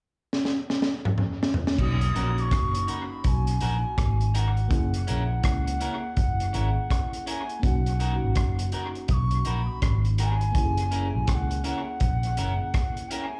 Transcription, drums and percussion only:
0.33 snare
0.45 snare
0.70 snare
0.82 snare
1.05 mid tom
1.18 mid tom
1.43 snare
1.54 floor tom
1.67 snare
1.79 kick, crash
2.01 closed hi-hat
2.16 closed hi-hat
2.38 closed hi-hat
2.51 kick, cross-stick, closed hi-hat
2.75 closed hi-hat
2.88 closed hi-hat
3.24 kick, closed hi-hat
3.47 closed hi-hat
3.60 closed hi-hat
3.98 kick, cross-stick, closed hi-hat
4.21 closed hi-hat
4.35 closed hi-hat
4.57 closed hi-hat
4.71 kick, closed hi-hat
4.94 closed hi-hat
5.08 closed hi-hat
5.43 kick, cross-stick, closed hi-hat
5.67 closed hi-hat
5.81 closed hi-hat
6.17 kick, closed hi-hat
6.40 closed hi-hat
6.54 closed hi-hat
6.91 kick, cross-stick, closed hi-hat
7.13 closed hi-hat
7.27 closed hi-hat
7.49 closed hi-hat
7.63 kick, closed hi-hat
7.86 closed hi-hat
8.00 closed hi-hat
8.35 kick, cross-stick, closed hi-hat
8.59 closed hi-hat
8.72 closed hi-hat
8.95 closed hi-hat
9.08 kick, closed hi-hat
9.31 closed hi-hat
9.45 closed hi-hat
9.82 kick, cross-stick, closed hi-hat
10.05 closed hi-hat
10.18 closed hi-hat
10.41 closed hi-hat
10.55 kick, closed hi-hat
10.77 closed hi-hat
10.92 closed hi-hat
11.27 kick, cross-stick, closed hi-hat
11.51 closed hi-hat
11.64 closed hi-hat
12.00 kick, closed hi-hat
12.23 closed hi-hat
12.37 closed hi-hat
12.74 kick, cross-stick, closed hi-hat
12.97 closed hi-hat
13.11 closed hi-hat

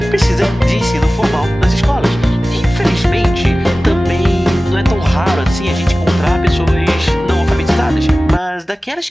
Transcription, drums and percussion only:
0.01 hi-hat pedal, open hi-hat
0.21 kick, hi-hat pedal, open hi-hat
0.41 snare, hi-hat pedal, open hi-hat
0.62 kick, hi-hat pedal, open hi-hat
0.82 hi-hat pedal, open hi-hat
1.02 kick, hi-hat pedal, open hi-hat
1.23 snare, hi-hat pedal, open hi-hat
1.42 hi-hat pedal, open hi-hat
1.63 kick, hi-hat pedal, open hi-hat
1.83 kick, hi-hat pedal, open hi-hat
2.04 snare, hi-hat pedal, open hi-hat
2.23 kick, snare, hi-hat pedal, open hi-hat
2.44 hi-hat pedal, open hi-hat
2.64 kick, hi-hat pedal, open hi-hat
2.84 snare, hi-hat pedal, open hi-hat
3.04 kick, hi-hat pedal, open hi-hat
3.25 kick, hi-hat pedal, open hi-hat
3.44 kick, hi-hat pedal, open hi-hat
3.65 snare, hi-hat pedal, open hi-hat
3.85 kick, snare, hi-hat pedal, open hi-hat
4.05 hi-hat pedal, open hi-hat
4.25 kick, hi-hat pedal, open hi-hat
4.46 snare, hi-hat pedal, open hi-hat
4.65 hi-hat pedal, open hi-hat
4.86 kick, hi-hat pedal, open hi-hat
5.05 kick, hi-hat pedal, open hi-hat
5.26 snare, hi-hat pedal, open hi-hat
5.46 kick, hi-hat pedal, open hi-hat
5.66 hi-hat pedal, open hi-hat
5.86 kick, hi-hat pedal, open hi-hat
6.07 snare, hi-hat pedal, open hi-hat
6.26 kick, hi-hat pedal, open hi-hat
6.47 kick, hi-hat pedal, open hi-hat
6.67 kick, hi-hat pedal, open hi-hat
6.87 snare, clap, hi-hat pedal, open hi-hat
7.07 kick, snare, hi-hat pedal, open hi-hat
7.28 hi-hat pedal, open hi-hat
7.48 kick, clap, hi-hat pedal, open hi-hat
7.68 snare, clap, hi-hat pedal, open hi-hat
7.88 hi-hat pedal, open hi-hat
8.09 kick, hi-hat pedal, open hi-hat
8.29 kick, hi-hat pedal, open hi-hat

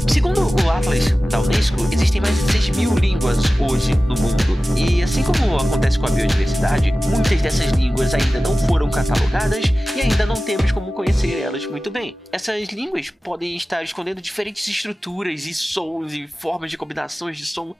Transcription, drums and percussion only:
0.01 closed hi-hat, shaker
0.11 kick, closed hi-hat, shaker
0.35 open hi-hat, shaker
0.48 closed hi-hat, shaker
0.59 kick, clap, closed hi-hat, shaker
0.83 open hi-hat, shaker
0.96 closed hi-hat, shaker
1.07 kick, closed hi-hat, shaker
1.30 open hi-hat, shaker
1.44 closed hi-hat, shaker
1.54 kick, clap, closed hi-hat, shaker
1.78 open hi-hat, shaker
1.91 closed hi-hat, shaker
2.02 kick, closed hi-hat, shaker
2.26 clap, open hi-hat, shaker
2.39 closed hi-hat, shaker
2.49 kick, clap, closed hi-hat, shaker
2.73 open hi-hat, shaker
2.86 open hi-hat, shaker
2.97 kick, shaker
3.21 open hi-hat, shaker
3.34 closed hi-hat, shaker
3.45 kick, clap, closed hi-hat, shaker
3.69 open hi-hat, shaker
3.82 closed hi-hat, shaker
3.92 kick, closed hi-hat, shaker
4.16 open hi-hat, shaker
4.29 closed hi-hat, shaker
4.40 kick, clap, closed hi-hat, shaker
4.64 open hi-hat, shaker
4.77 closed hi-hat, shaker
4.88 kick, closed hi-hat, shaker
5.11 open hi-hat, shaker
5.24 closed hi-hat, shaker
5.35 kick, clap, closed hi-hat, shaker
5.59 open hi-hat, shaker
5.72 closed hi-hat, shaker
5.83 kick, closed hi-hat, shaker
6.07 open hi-hat, shaker
6.20 closed hi-hat, shaker
6.30 kick, clap, closed hi-hat, shaker
6.54 open hi-hat, shaker
6.67 open hi-hat, shaker
6.78 kick, closed hi-hat, shaker
7.02 open hi-hat, shaker
7.15 closed hi-hat, shaker
7.26 kick, clap, closed hi-hat, shaker
7.50 open hi-hat, shaker
7.63 closed hi-hat, shaker
7.73 kick, closed hi-hat, shaker
7.97 open hi-hat, shaker
8.10 closed hi-hat, shaker
8.21 kick, clap, closed hi-hat, shaker
8.45 open hi-hat, shaker
8.58 closed hi-hat, shaker
8.69 kick, closed hi-hat, shaker
8.92 open hi-hat, shaker
9.06 closed hi-hat, shaker
9.16 kick, clap, closed hi-hat, shaker
9.40 open hi-hat, shaker
9.53 closed hi-hat, shaker
9.64 kick, closed hi-hat, shaker
9.88 clap, open hi-hat, shaker
10.01 closed hi-hat, shaker
10.11 kick, clap, closed hi-hat, shaker
10.35 open hi-hat, shaker
10.48 open hi-hat, shaker
10.59 kick, snare
11.07 kick, crash

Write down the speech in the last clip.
Segundo o Atlas da Unesco, existem mais de 6 mil línguas hoje no mundo. E assim como acontece com a biodiversidade, muitas dessas línguas ainda não foram catalogadas e ainda não temos como conhecer elas muito bem. Essas línguas podem estar escondendo diferentes estruturas e sons e formas de combinações de som